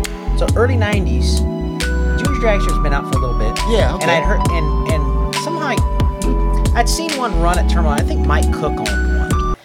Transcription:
Already playing: synth keys F#3 A3 B3 E4 G#4, ambient pad A3 E5 G#5 B5
0.04 sub bass F#1, finger snap, closed hi-hat
0.27 sub bass F#1
0.48 sub bass F#2, kick, closed hi-hat
0.91 sub bass C#2, synth keys E3 B3 C#4 D#4 F#4, ambient pad F#4 D#5 F#5 B5, kick, closed hi-hat
1.37 closed hi-hat
1.60 sub bass B1
1.81 sub bass B1, celesta B4, synth bell F#6, clap, closed hi-hat
2.22 sub bass E1, synth keys E3 G3 A3, ambient pad G3 D5 F#5 A5, kick, closed hi-hat
2.27 synth keys D4 F#4, synth bell D6
2.69 closed hi-hat
3.13 sub bass E1, synth bell C#6, kick, closed hi-hat
3.57 sub bass F#1, celesta E5, synth bell B5, clap, closed hi-hat
3.80 kick
4.01 closed hi-hat
4.24 sub bass G1
4.40 synth keys D3 A3, synth bell B5
4.45 sub bass A1, synth keys B3 C4, ambient pad A4 D5, synth bell C6, kick, closed hi-hat
4.49 synth keys G4
4.89 sub bass A1, kick, closed hi-hat
5.34 synth bell B5, clap, closed hi-hat
5.77 sub bass G1, kick, closed hi-hat
6.00 kick
6.19 sub bass F#1, synth keys F#3 A3 B3, ambient pad A3 F#5 G#5, closed hi-hat
6.24 synth keys E4 G#4
6.65 kick, closed hi-hat
7.09 clap, closed hi-hat
7.33 sub bass F#1
7.54 sub bass B1, closed hi-hat
7.98 sub bass C#2, synth keys E3 B3 C#4 D#4 F#4, ambient pad F#4 D#5, kick, closed hi-hat
8.43 closed hi-hat
8.66 sub bass B1
8.87 sub bass B1, synth bell F#6, clap, closed hi-hat
9.28 sub bass E1, synth keys E3 G3 A3, kick, closed hi-hat
9.33 synth keys D4 F#4, synth bell D6

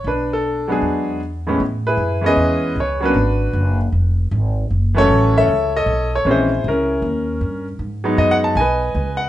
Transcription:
0.04 upright bass B1, grand piano D4 B4
0.33 grand piano A4
0.68 grand piano F#3 G#3 B3 D4
0.72 grand piano G#4
0.82 upright bass E2
1.47 grand piano A2 E3 G#3 B3 C#4
1.60 upright bass A2
1.87 grand piano E4 G#4 B4
1.97 upright bass F#2
2.21 grand piano E3 G#3 B3 C#4
2.26 grand piano G#4 B4 D#5
2.36 upright bass E2
2.75 upright bass C#2
2.80 grand piano C#5
3.00 grand piano F#3 A#3 B3 C#4
3.05 grand piano D4 F#4 B4
3.14 upright bass G#1
3.53 upright bass F#1
3.92 upright bass F1
4.31 upright bass G#1
4.70 upright bass F#1
4.94 grand piano E3 F#3 A3 C#4 C#5
5.00 grand piano E4 A4
5.08 upright bass A1
5.37 grand piano A4 C#5 E5
5.48 upright bass C#2
5.77 grand piano A4 D#5
5.86 upright bass B1
6.16 grand piano C#5
6.25 upright bass A#1, grand piano E3 G#3 C4 C#4
6.30 grand piano E4 G#4 C5
6.64 upright bass C#2
6.68 grand piano C#4 E4 A#4
7.02 upright bass D#2
7.41 upright bass G2
7.79 upright bass G#2
8.04 grand piano F#3 G#3 B3 D#4
8.17 upright bass F#2, grand piano D#5
8.31 grand piano F#5
8.44 grand piano A5
8.55 upright bass B1, grand piano G#5
8.60 grand piano B4 D#5
8.95 upright bass C#2
9.17 grand piano F#5

